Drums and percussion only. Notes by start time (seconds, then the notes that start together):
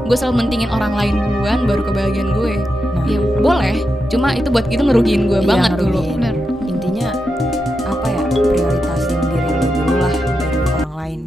7.01 closed hi-hat
7.14 closed hi-hat
7.40 closed hi-hat
7.53 closed hi-hat
7.66 closed hi-hat
7.79 closed hi-hat
7.92 closed hi-hat, low woodblock
8.05 closed hi-hat
8.18 closed hi-hat, low woodblock
8.31 closed hi-hat
8.44 closed hi-hat
8.57 closed hi-hat
8.70 closed hi-hat
8.83 closed hi-hat
8.96 closed hi-hat
9.09 closed hi-hat
9.23 closed hi-hat
9.49 closed hi-hat
9.62 closed hi-hat
9.75 closed hi-hat
9.88 closed hi-hat, low woodblock
10.01 closed hi-hat
10.14 closed hi-hat
10.27 closed hi-hat
10.40 closed hi-hat
10.53 closed hi-hat
10.66 closed hi-hat, low woodblock
10.79 closed hi-hat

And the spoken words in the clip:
gue selalu mentingin orang lain duluan baru kebahagiaan gue. Nah. Ya boleh. Cuma itu buat itu ngerugiin gue Iya, banget dulu. ngerugiin. bener. Intinya apa ya prioritasin diri lu dulu lah baru orang lain.